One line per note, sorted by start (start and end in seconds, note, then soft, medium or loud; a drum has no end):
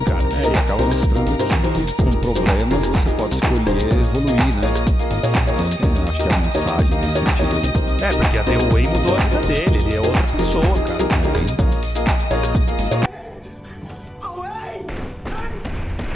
0.00 3.92 A#4 medium
0.00 3.92 A#5 medium
0.07 0.61 C2 loud
0.07 0.25 C3 medium
0.07 0.25 D#4 medium
0.07 0.25 G4 medium
0.07 0.25 A#4 medium
0.07 0.25 C5 medium
0.07 kick loud
0.07 closed hi-hat medium
0.07 shaker medium
0.19 closed hi-hat soft
0.19 shaker soft
0.31 open hi-hat loud
0.43 0.54 C3 medium
0.43 0.54 D#4 medium
0.43 0.54 G4 medium
0.43 0.54 A#4 medium
0.43 0.54 D#5 medium
0.43 closed hi-hat medium
0.43 shaker medium
0.55 kick loud
0.55 clap loud
0.55 closed hi-hat medium
0.55 shaker medium
0.67 closed hi-hat soft
0.67 shaker soft
0.79 1.21 C2 medium
0.79 0.97 C3 medium
0.79 0.97 D#4 medium
0.79 0.97 G4 medium
0.79 0.97 A#4 medium
0.79 0.97 C5 loud
0.79 open hi-hat loud
0.91 cross-stick medium
0.91 closed hi-hat medium
0.91 shaker medium
1.03 kick loud
1.03 closed hi-hat medium
1.03 shaker medium
1.15 1.33 C3 medium
1.15 1.33 D#4 medium
1.15 1.33 G4 medium
1.15 1.33 A#4 medium
1.15 1.33 F5 medium
1.15 closed hi-hat soft
1.15 shaker soft
1.27 1.35 A#1 loud
1.27 open hi-hat loud
1.39 1.69 G1 medium
1.39 1.50 C3 loud
1.39 1.50 D#4 medium
1.39 1.50 G4 medium
1.39 1.50 A#4 medium
1.39 1.50 C5 loud
1.39 closed hi-hat medium
1.39 shaker medium
1.51 kick loud
1.51 clap loud
1.51 closed hi-hat medium
1.51 shaker medium
1.63 1.73 F3 medium
1.63 1.73 D#4 medium
1.63 1.73 G4 medium
1.63 1.73 A#4 medium
1.63 1.73 C5 loud
1.63 closed hi-hat soft
1.63 shaker soft
1.75 1.91 F1 medium
1.75 open hi-hat loud
1.87 closed hi-hat medium
1.87 shaker medium
1.99 2.53 F1 loud
1.99 2.17 F3 medium
1.99 2.17 D#4 medium
1.99 2.17 G4 medium
1.99 2.17 G#4 medium
1.99 2.17 A#4 medium
1.99 kick loud
1.99 closed hi-hat medium
1.99 shaker medium
2.11 closed hi-hat soft
2.11 shaker soft
2.23 open hi-hat loud
2.35 2.46 F3 medium
2.35 2.46 D#4 medium
2.35 2.46 G4 medium
2.35 2.46 G#4 medium
2.35 2.46 C5 medium
2.35 closed hi-hat medium
2.35 shaker medium
2.47 kick loud
2.47 clap loud
2.47 closed hi-hat medium
2.47 shaker medium
2.59 closed hi-hat soft
2.59 shaker soft
2.71 3.13 F1 medium
2.71 2.89 F3 medium
2.71 2.89 D#4 medium
2.71 2.89 G4 medium
2.71 2.89 G#4 medium
2.71 2.89 A#4 loud
2.71 open hi-hat loud
2.83 cross-stick medium
2.83 closed hi-hat medium
2.83 shaker medium
2.95 kick loud
2.95 clap medium
2.95 closed hi-hat medium
2.95 shaker medium
3.07 3.25 F3 medium
3.07 3.25 D#4 medium
3.07 3.25 G4 medium
3.07 3.25 G#4 medium
3.07 3.25 D#5 medium
3.07 closed hi-hat soft
3.07 shaker soft
3.19 open hi-hat loud
3.31 3.39 C2 medium
3.31 closed hi-hat medium
3.31 shaker medium
3.43 3.55 F3 medium
3.43 3.55 D#4 medium
3.43 3.55 G4 medium
3.43 3.55 G#4 medium
3.43 3.55 D#5 medium
3.43 kick loud
3.43 clap loud
3.43 closed hi-hat medium
3.43 shaker medium
3.55 closed hi-hat soft
3.55 shaker soft
3.67 3.81 D#1 loud
3.67 3.88 D#4 medium
3.67 3.88 G4 medium
3.67 3.88 G#4 medium
3.67 3.88 C5 loud
3.67 cross-stick medium
3.67 open hi-hat loud
3.79 3.87 C2 loud
3.79 closed hi-hat medium
3.79 shaker medium
3.91 4.45 A#1 loud
3.91 4.09 A#3 medium
3.91 4.09 F4 medium
3.91 4.09 G#4 medium
3.91 4.09 A#4 medium
3.91 4.09 C#5 medium
3.91 11.58 D#5 medium
3.91 11.58 D#6 medium
3.91 kick loud
3.91 closed hi-hat medium
3.91 shaker medium
4.03 closed hi-hat soft
4.03 shaker soft
4.15 open hi-hat loud
4.27 4.38 A#3 medium
4.27 4.38 F4 medium
4.27 4.38 G#4 medium
4.27 4.38 A#4 medium
4.27 4.38 D#5 medium
4.27 closed hi-hat medium
4.27 shaker medium
4.39 kick loud
4.39 clap loud
4.39 closed hi-hat medium
4.39 shaker medium
4.51 closed hi-hat soft
4.51 shaker soft
4.63 5.05 A#1 medium
4.63 4.81 A#3 medium
4.63 4.81 F4 medium
4.63 4.81 G#4 medium
4.63 4.81 A#4 medium
4.63 4.81 C#5 loud
4.63 open hi-hat loud
4.75 cross-stick medium
4.75 closed hi-hat medium
4.75 shaker medium
4.87 kick loud
4.87 closed hi-hat medium
4.87 shaker medium
4.99 5.17 A#3 medium
4.99 5.17 F4 medium
4.99 5.17 G#4 medium
4.99 5.17 A#4 medium
4.99 5.17 F5 medium
4.99 closed hi-hat soft
4.99 shaker soft
5.11 5.19 G#1 loud
5.11 open hi-hat loud
5.23 5.53 A#2 medium
5.23 5.34 A#3 loud
5.23 5.34 F4 medium
5.23 5.34 G#4 medium
5.23 5.34 A#4 medium
5.23 5.34 C#5 loud
5.23 closed hi-hat medium
5.23 shaker medium
5.35 kick loud
5.35 clap loud
5.35 closed hi-hat medium
5.35 shaker medium
5.47 5.58 A#3 medium
5.47 5.58 F4 medium
5.47 5.58 G#4 medium
5.47 5.58 A#4 medium
5.47 5.58 C#5 loud
5.47 closed hi-hat soft
5.47 shaker soft
5.59 5.75 F2 loud
5.59 open hi-hat loud
5.71 closed hi-hat medium
5.71 shaker medium
5.83 6.37 D#2 loud
5.83 6.01 D#3 medium
5.83 6.01 D#4 medium
5.83 6.01 G4 medium
5.83 6.01 A#4 medium
5.83 6.01 C#5 medium
5.83 kick loud
5.83 closed hi-hat medium
5.83 shaker medium
5.95 closed hi-hat soft
5.95 shaker soft
6.07 open hi-hat loud
6.19 6.30 D#3 medium
6.19 6.30 D#4 medium
6.19 6.30 G4 medium
6.19 6.30 A#4 medium
6.19 6.30 D#5 medium
6.19 closed hi-hat medium
6.19 shaker medium
6.31 kick loud
6.31 clap loud
6.31 closed hi-hat medium
6.31 shaker medium
6.43 closed hi-hat soft
6.43 shaker soft
6.55 6.97 D#2 medium
6.55 6.73 D#3 medium
6.55 6.73 D#4 medium
6.55 6.73 G4 medium
6.55 6.73 A#4 medium
6.55 6.73 C#5 loud
6.55 open hi-hat loud
6.67 closed hi-hat medium
6.67 shaker medium
6.79 kick loud
6.79 closed hi-hat medium
6.79 shaker medium
6.91 7.09 D#3 medium
6.91 7.09 D#4 medium
6.91 7.09 G4 medium
6.91 7.09 A#4 medium
6.91 7.09 F5 medium
6.91 closed hi-hat soft
6.91 shaker soft
7.03 7.52 D#2 medium
7.03 open hi-hat loud
7.15 7.26 D#3 loud
7.15 7.26 D#4 medium
7.15 7.26 G4 medium
7.15 7.26 A#4 medium
7.15 7.26 C#5 loud
7.15 closed hi-hat medium
7.15 shaker medium
7.27 kick loud
7.27 clap loud
7.27 closed hi-hat medium
7.27 shaker medium
7.39 7.49 C3 medium
7.39 7.49 D#4 medium
7.39 7.49 G4 medium
7.39 7.49 A#4 medium
7.39 7.49 C#5 loud
7.39 closed hi-hat soft
7.39 shaker soft
7.51 7.59 C2 medium
7.51 open hi-hat loud
7.63 7.71 C2 medium
7.63 closed hi-hat medium
7.63 shaker medium
7.75 8.29 C2 loud
7.75 7.93 C3 medium
7.75 7.93 D#4 medium
7.75 7.93 G4 medium
7.75 7.93 A#4 medium
7.75 7.93 C5 medium
7.75 kick loud
7.75 closed hi-hat medium
7.75 shaker medium
7.87 closed hi-hat soft
7.87 shaker soft
7.99 open hi-hat loud
8.11 8.22 C3 medium
8.11 8.22 D#4 medium
8.11 8.22 G4 medium
8.11 8.22 A#4 medium
8.11 8.22 D#5 medium
8.11 closed hi-hat medium
8.11 shaker medium
8.23 kick loud
8.23 clap loud
8.23 closed hi-hat medium
8.23 shaker medium
8.35 closed hi-hat soft
8.35 shaker soft
8.47 8.89 C2 medium
8.47 8.65 C3 medium
8.47 8.65 D#4 medium
8.47 8.65 G4 medium
8.47 8.65 A#4 medium
8.47 8.65 C5 loud
8.47 open hi-hat loud
8.59 cross-stick medium
8.59 closed hi-hat medium
8.59 shaker medium
8.71 kick loud
8.71 closed hi-hat medium
8.71 shaker medium
8.83 9.01 C3 medium
8.83 9.01 D#4 medium
8.83 9.01 G4 medium
8.83 9.01 A#4 medium
8.83 9.01 F5 medium
8.83 closed hi-hat soft
8.83 shaker soft
8.95 9.03 A#1 loud
8.95 open hi-hat loud
9.07 9.37 G1 medium
9.07 9.18 C3 loud
9.07 9.18 D#4 medium
9.07 9.18 G4 medium
9.07 9.18 A#4 medium
9.07 9.18 C5 loud
9.07 closed hi-hat medium
9.07 shaker medium
9.19 kick loud
9.19 clap loud
9.19 closed hi-hat medium
9.19 shaker medium
9.31 9.41 F3 medium
9.31 9.41 D#4 medium
9.31 9.41 G4 medium
9.31 9.41 A#4 medium
9.31 9.41 C5 loud
9.31 closed hi-hat soft
9.31 shaker soft
9.43 9.59 F1 loud
9.43 open hi-hat loud
9.55 closed hi-hat medium
9.55 shaker medium
9.67 10.21 F1 loud
9.67 9.85 F3 medium
9.67 9.85 D#4 medium
9.67 9.85 G4 medium
9.67 9.85 G#4 medium
9.67 9.85 A#4 medium
9.67 kick loud
9.67 closed hi-hat medium
9.67 shaker medium
9.79 closed hi-hat soft
9.79 shaker soft
9.91 open hi-hat loud
10.03 10.14 F3 medium
10.03 10.14 D#4 medium
10.03 10.14 G4 medium
10.03 10.14 G#4 medium
10.03 10.14 C5 medium
10.03 closed hi-hat soft
10.03 shaker medium
10.15 kick loud
10.15 clap loud
10.15 closed hi-hat medium
10.15 shaker medium
10.27 closed hi-hat soft
10.27 shaker soft
10.39 10.81 F1 medium
10.39 10.57 F3 medium
10.39 10.57 D#4 medium
10.39 10.57 G4 medium
10.39 10.57 G#4 medium
10.39 10.57 A#4 loud
10.39 open hi-hat loud
10.51 closed hi-hat soft
10.51 shaker medium
10.63 kick loud
10.63 clap medium
10.63 closed hi-hat medium
10.63 shaker medium
10.75 10.93 F3 medium
10.75 10.93 D#4 medium
10.75 10.93 G4 medium
10.75 10.93 G#4 medium
10.75 10.93 D#5 medium
10.75 closed hi-hat soft
10.75 shaker soft
10.87 open hi-hat loud
10.99 11.07 C2 medium
10.99 11.10 F3 loud
10.99 11.10 D#4 medium
10.99 11.10 G4 medium
10.99 11.10 G#4 medium
10.99 11.10 A#4 loud
10.99 closed hi-hat medium
10.99 shaker medium
11.11 kick loud
11.11 clap loud
11.11 closed hi-hat medium
11.11 shaker medium
11.23 11.34 F3 medium
11.23 11.34 D#4 medium
11.23 11.34 G4 medium
11.23 11.34 G#4 medium
11.23 11.34 A#4 loud
11.23 closed hi-hat soft
11.23 shaker soft
11.35 11.49 D#1 loud
11.35 cross-stick medium
11.35 open hi-hat loud
11.47 11.55 C2 loud
11.47 closed hi-hat medium
11.47 shaker medium
11.59 12.13 A#1 loud
11.59 11.77 A#3 medium
11.59 11.77 F4 medium
11.59 11.77 G#4 medium
11.59 11.77 A#4 medium
11.59 11.77 C#5 medium
11.59 13.06 D#5 medium
11.59 13.06 D#6 medium
11.59 kick loud
11.59 closed hi-hat medium
11.59 shaker medium
11.71 closed hi-hat soft
11.71 shaker soft
11.83 open hi-hat loud
11.95 12.06 A#3 medium
11.95 12.06 F4 medium
11.95 12.06 G#4 medium
11.95 12.06 A#4 medium
11.95 12.06 D#5 medium
11.95 closed hi-hat medium
11.95 shaker medium
12.07 kick loud
12.07 clap loud
12.07 closed hi-hat medium
12.07 shaker medium
12.19 closed hi-hat soft
12.19 shaker soft
12.31 12.73 A#1 medium
12.31 12.49 A#3 medium
12.31 12.49 F4 medium
12.31 12.49 G#4 medium
12.31 12.49 A#4 medium
12.31 12.49 C#5 loud
12.31 open hi-hat loud
12.43 cross-stick medium
12.43 closed hi-hat medium
12.43 shaker medium
12.55 kick loud
12.55 closed hi-hat medium
12.55 shaker medium
12.67 12.85 A#3 medium
12.67 12.85 F4 medium
12.67 12.85 G#4 medium
12.67 12.85 A#4 medium
12.67 12.85 F5 medium
12.67 closed hi-hat soft
12.67 shaker soft
12.79 12.87 G#1 loud
12.79 open hi-hat loud
12.91 13.06 A#2 medium
12.91 13.02 A#3 loud
12.91 13.02 F4 medium
12.91 13.02 G#4 medium
12.91 13.02 A#4 medium
12.91 13.02 C#5 loud
12.91 closed hi-hat medium
12.91 shaker medium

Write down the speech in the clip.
cara. É, e acaba mostrando que com problemas você pode escolher evoluir, né? Esse que é, acho que é a mensagem nesse sentido aí. É, porque a The Way mudou a vida dele, ele é outra pessoa, cara. É, então.